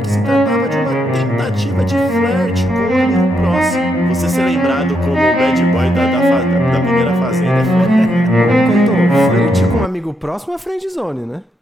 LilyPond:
\new Staff \with { instrumentName = "Cello" } { \clef bass \time 4/4 \key des \major \tempo 4 = 73 aes,16 des'16 bes16 ees16 des16 c16 bes,16 aes,16 ges,16 des'16 bes16 ges16 ges,16 bes16 c'16 ges16 | f,16 ees'16 c'16 f16 f,16 c'16 des'16 f16 f,16 ees'16 c'16 f16 f,16 c'16 des'16 f16 | \key bes \minor c16 bes16 ges16 f16 c16 ges16 a16 f16 bes,16 c'16 aes16 f16 des16 bes,16 ges,16 ees,16 | }